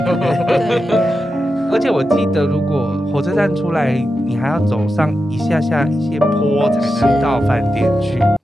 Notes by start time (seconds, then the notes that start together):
Already playing: A#2 C#5 F5
0.12 F3
0.51 F4
0.92 F3 C#5 E5
1.32 C#4
1.72 F4
2.11 G2 A#4 D5
2.51 D3
2.92 D4
3.32 D3 A#4
3.76 A#3
4.17 D4
4.58 G#2
4.99 D#3
5.39 A#3
5.80 D#3
6.21 G#3 D5
6.61 A#3 D#5
7.01 C#2 G#4 F5
7.41 G#2
7.81 F3 C#5
8.20 G#2 F5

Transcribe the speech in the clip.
对对，而且我记得，如果火车站出来，你还要走上一下下一些坡才能到饭店去。